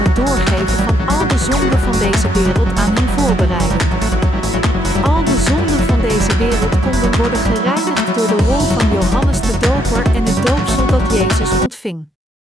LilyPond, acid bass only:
\new Staff \with { instrumentName = "Acid bass" } { \clef bass \time 4/4 \key fis \phrygian \tempo 4 = 144 fis16 g16 r16 fis16 a16 a16 fis16 g16 r16 fis16 fis16 g'16 fis16 e16 r16 fis'16 | fis16 g16 r16 fis16 a16 fis16 fis16 g16 r16 fis16 a16 fis16 fis16 g16 r16 fis16 | a16 fis16 fis16 g16 r16 fis16 a16 fis16 fis16 g16 r16 fis16 a16 fis16 fis16 g16 | r16 fis16 a16 fis16 fis16 g16 r16 fis16 a16 fis16 fis16 g16 r16 fis16 a16 fis16 |
fis16 g16 r16 fis16 a16 fis16 fis16 g16 r16 fis16 a16 fis'16 a16 fis16 r16 g16 | fis16 g16 r16 fis16 a16 fis16 fis16 g16 r16 fis16 a16 fis16 fis16 g16 r16 fis16 | a16 fis16 fis16 g16 r16 fis16 a16 fis16 fis16 g16 r16 fis16 a16 fis16 fis16 g16 | }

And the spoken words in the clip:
het doorgeven van al de zonden van deze wereld aan hem voorbereiden. Al de zonden van deze wereld konden worden gereinigd door de rol van Johannes de Doper en het doopsel dat Jezus ontving.